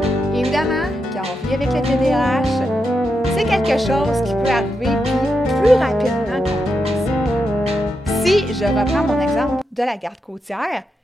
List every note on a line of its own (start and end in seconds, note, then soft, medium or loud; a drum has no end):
0.00 0.22 G1 medium
0.00 1.19 G3 medium
0.00 0.81 G3 medium
0.00 0.60 B3 medium
0.00 0.39 D4 loud
0.00 0.60 F#4 medium
0.00 0.60 A4 medium
0.00 kick medium
0.00 cross-stick medium
0.00 closed hi-hat soft
0.23 0.83 G1 medium
0.23 closed hi-hat soft
0.43 0.81 B3 medium
0.43 cross-stick medium
0.43 closed hi-hat soft
0.63 1.00 B3 medium
0.63 1.00 F#4 soft
0.63 1.01 A4 medium
0.63 kick soft
0.63 closed hi-hat soft
0.83 1.02 D2 medium
0.83 1.62 D3 soft
0.83 1.40 A3 medium
0.83 kick medium
0.83 closed hi-hat soft
1.03 1.40 B3 medium
1.03 1.40 F#4 medium
1.03 1.41 A4 medium
1.03 closed hi-hat soft
1.23 cross-stick medium
1.23 closed hi-hat soft
1.43 1.62 G1 medium
1.43 1.83 E3 medium
1.43 1.83 B3 medium
1.43 1.83 D4 medium
1.43 kick soft
1.43 closed hi-hat soft
1.64 1.82 C2 medium
1.64 2.42 C3 medium
1.64 1.86 B3 medium
1.64 kick soft
1.64 closed hi-hat soft
1.83 2.21 C2 medium
1.83 2.21 E3 medium
1.83 2.21 B3 medium
1.83 2.06 C4 medium
1.83 2.21 D4 medium
1.83 cross-stick medium
1.83 closed hi-hat soft
2.04 2.27 D4 medium
2.04 closed hi-hat soft
2.23 2.43 G2 medium
2.23 2.81 E3 medium
2.23 2.68 C4 medium
2.23 2.81 D4 medium
2.23 kick soft
2.23 closed hi-hat soft
2.44 3.22 G2 soft
2.44 3.20 G2 medium
2.44 kick medium
2.44 cross-stick medium
2.44 closed hi-hat soft
2.64 2.87 A3 medium
2.64 closed hi-hat soft
2.84 3.23 E3 medium
2.84 3.23 B3 soft
2.84 3.07 B3 medium
2.84 3.23 D4 medium
2.84 closed hi-hat soft
3.04 3.47 A#3 medium
3.04 kick soft
3.04 closed hi-hat soft
3.24 3.43 D#2 medium
3.24 4.03 D#3 medium
3.24 3.36 G3 medium
3.24 3.36 C#4 medium
3.24 3.36 F4 medium
3.24 kick medium
3.24 cross-stick medium
3.24 closed hi-hat soft
3.44 3.81 D#2 medium
3.44 3.81 G3 medium
3.44 3.87 A3 medium
3.44 3.81 C#4 medium
3.44 3.82 F4 medium
3.44 closed hi-hat soft
3.64 cross-stick medium
3.64 closed hi-hat soft
3.84 4.03 A#1 medium
3.84 4.41 G3 medium
3.84 4.05 G3 medium
3.84 4.42 C#4 medium
3.84 4.42 F4 medium
3.84 kick soft
3.84 closed hi-hat soft
4.04 4.81 A#1 medium
4.04 4.83 A#2 soft
4.04 4.27 A#3 medium
4.04 kick medium
4.04 closed hi-hat soft
4.25 4.65 G3 medium
4.25 closed hi-hat soft
4.44 4.72 G3 soft
4.44 4.72 C#4 medium
4.44 4.72 F4 medium
4.44 cross-stick medium
4.44 closed hi-hat soft
4.65 kick soft
4.65 closed hi-hat soft
4.84 5.03 G#1 medium
4.84 5.63 G#3 medium
4.84 5.08 A#3 medium
4.84 4.97 C4 soft
4.84 4.97 G4 medium
4.84 4.97 A#4 medium
4.84 kick medium
4.84 closed hi-hat soft
5.04 5.42 G#1 medium
5.04 5.42 C4 medium
5.04 5.28 C4 medium
5.04 5.42 G4 medium
5.04 5.42 A#4 medium
5.04 cross-stick medium
5.04 closed hi-hat soft
5.24 5.48 D4 medium
5.24 closed hi-hat soft
5.45 5.64 D#2 medium
5.45 6.02 C4 medium
5.45 5.89 C4 medium
5.45 6.02 G4 medium
5.45 6.03 A#4 medium
5.45 kick soft
5.45 closed hi-hat soft
5.64 6.41 D#2 medium
5.64 6.43 D#3 soft
5.64 kick medium
5.64 cross-stick medium
5.64 closed hi-hat soft
5.85 6.09 G#3 medium
5.85 closed hi-hat soft
6.05 6.30 A#3 medium
6.05 6.33 C4 medium
6.05 6.33 G4 soft
6.05 6.33 A#4 medium
6.05 closed hi-hat soft
6.25 6.68 F#3 medium
6.25 kick soft
6.25 closed hi-hat soft
6.45 6.64 F#1 medium
6.45 7.24 F#2 medium
6.45 6.63 E3 medium
6.45 6.63 A#3 medium
6.45 6.63 D#4 medium
6.45 kick medium
6.45 cross-stick medium
6.45 closed hi-hat soft
6.65 7.03 F#1 medium
6.65 7.03 E3 medium
6.65 7.09 G#3 medium
6.65 7.03 A#3 medium
6.65 7.03 D#4 medium
6.65 closed hi-hat soft
6.85 cross-stick medium
6.85 closed hi-hat soft
7.06 7.25 C#2 medium
7.06 7.63 E3 medium
7.06 7.63 A#3 medium
7.06 7.29 C4 medium
7.06 7.63 D#4 medium
7.06 kick soft
7.06 closed hi-hat soft
7.25 8.02 C#2 medium
7.25 8.05 C#3 soft
7.25 7.49 A#3 medium
7.25 kick medium
7.25 closed hi-hat soft
7.46 7.87 G#3 medium
7.46 closed hi-hat soft
7.66 7.93 E3 soft
7.66 7.93 A#3 soft
7.66 7.93 D#4 medium
7.66 cross-stick medium
7.66 closed hi-hat soft
7.86 kick soft
7.86 closed hi-hat soft
8.06 8.25 F1 medium
8.06 8.85 F3 medium
8.06 8.23 A3 medium
8.06 8.26 A3 medium
8.06 9.62 C4 medium
8.06 8.23 E4 medium
8.06 8.24 G4 medium
8.06 kick medium
8.06 closed hi-hat soft
8.25 8.63 F1 medium
8.25 8.63 A3 medium
8.25 8.64 E4 medium
8.25 8.64 G4 medium
8.25 cross-stick medium
8.25 closed hi-hat soft
8.46 closed hi-hat soft
8.66 8.85 C2 medium
8.66 9.24 A3 medium
8.66 8.91 C4 medium
8.66 9.23 E4 medium
8.66 9.24 G4 medium
8.66 kick soft
8.66 closed hi-hat soft
8.86 9.62 C2 medium
8.86 9.62 C3 medium
8.86 9.08 E4 medium
8.86 kick medium
8.86 cross-stick medium
8.86 closed hi-hat soft
9.07 9.45 D4 medium
9.07 closed hi-hat soft
9.27 9.54 A3 medium
9.27 9.54 E4 soft
9.27 9.54 G4 medium
9.27 closed hi-hat soft
9.47 9.62 C4 medium
9.47 kick soft
9.47 closed hi-hat soft